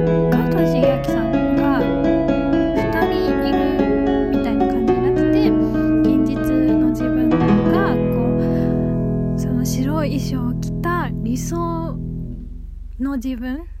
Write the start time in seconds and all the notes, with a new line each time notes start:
Already playing: E3 B3 G#4
0.07 E4
0.32 B3
0.58 E4
0.82 C#3 C#5
1.08 E4
1.33 C#4
1.57 E4
1.80 C#4 B4
2.04 E4
2.28 C#4
2.53 E4
2.77 A2 A4
3.02 F#4
3.27 C#4
3.53 F#4
3.79 C#4 G#4
4.07 F#4
4.34 C#4
4.60 F#4
4.88 B2 F#4
5.16 D#4
5.45 A3
5.74 D#4
6.04 A3
6.36 D#4
6.68 A3
7.00 D#4
7.31 E2 E4
7.40 B2
7.48 G#3
7.57 B3
7.66 E4
7.74 G#4